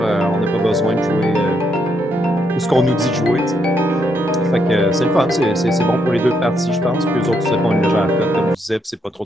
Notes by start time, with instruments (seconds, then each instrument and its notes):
Already playing: bassoon G2, harp D3 F3 A3 A#3, grand piano A4, alto flute A4, marimba C5
0.08 harp G3, grand piano F4
0.21 harp A#3, grand piano C4, marimba F5, xylophone A#5
0.34 harp C3, grand piano D4, marimba A#4
0.46 grand piano G4
0.59 harp A#3, grand piano A#4, marimba F5
0.72 harp D3, grand piano A4, marimba D5
0.84 harp F3, grand piano F4
0.97 grand piano D4, marimba F5
1.10 harp D3, grand piano G4
1.22 harp G3, marimba G4, grand piano A4, xylophone G5
1.35 grand piano C4, marimba C5, xylophone A#5
1.48 grand piano G4
1.60 harp A3, grand piano C4, marimba D5, xylophone A5
1.73 harp A#3, grand piano F4, marimba G4, xylophone A#5
1.86 harp F3, grand piano C4
1.99 grand piano A4, marimba C5
2.11 harp G3, grand piano F4
2.24 harp A#3, grand piano C4, marimba F5, xylophone A#5
2.37 harp C3, grand piano D4, marimba A#4
2.50 grand piano G4
2.62 harp A#3, grand piano A#4, marimba F5
2.75 bassoon G2, harp D3, grand piano G4, alto flute A#4, marimba D5
2.87 harp D#3, grand piano D#4
3.00 grand piano D4, marimba D#5
3.13 harp D3, grand piano F4
3.26 harp F3, grand piano G4, marimba G4, xylophone F5
3.38 grand piano C4, marimba C5, xylophone A5
3.51 grand piano F4
3.64 harp G3, grand piano C4, marimba D5, xylophone G5
3.77 harp C4, grand piano D#4, marimba G4, xylophone A5
3.89 harp D#3, grand piano C4
4.02 grand piano G4, marimba C5
4.15 harp F3, grand piano D#4
4.28 grand piano C4, marimba D#5, xylophone A5
4.41 harp C3, grand piano D4, marimba A#4
4.54 grand piano F4
4.66 grand piano A4, marimba D#5
4.79 harp D3, grand piano G4, marimba D5
4.91 harp D#3, grand piano D#4
5.04 grand piano D4, marimba D#5
5.17 harp D3, grand piano F4
5.29 harp F3, grand piano G4, marimba G4, xylophone F5
5.42 grand piano C4, marimba C5, xylophone A5
5.55 grand piano F4
5.68 harp G3, grand piano C4, marimba D5, xylophone G5
5.80 grand piano D#4, marimba G4, xylophone A5
5.93 harp D#3, grand piano C4
6.06 grand piano G4, marimba C5
6.18 harp F3, grand piano D#4
6.31 grand piano C4, marimba D#5, xylophone A5
6.43 harp C3, grand piano D4, marimba A#4
6.56 grand piano F4
6.69 harp A3, grand piano A4, marimba D#5
6.82 bassoon G2, harp D3, grand piano G4, alto flute A#4, marimba D#5
6.94 harp D#3, grand piano D#4
7.07 grand piano D4, marimba F5
7.19 harp D3, grand piano F4
7.32 harp F3, grand piano G4, marimba G4, xylophone F5
7.45 grand piano C4, marimba D5, xylophone A#5
7.58 harp C3, grand piano F4
7.70 harp G3, grand piano C4, marimba D#5, xylophone G5
7.83 harp A#3, grand piano D#4, marimba G4, xylophone A#5
7.96 harp D#3, grand piano C4
8.09 grand piano G4, marimba D5
8.21 harp F3, grand piano D#4
8.34 harp A#3, grand piano C4, marimba F5, xylophone A#5
8.47 harp C3, grand piano D4, marimba C5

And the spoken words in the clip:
euh, on n'a pas besoin de jouer euh, ou ce qu'on nous dit de jouer. Fait que euh, c'est le fun, c'est bon pour les deux parties, je pense. Puis eux autres se font une légère cote, comme je disais, puis c'est pas trop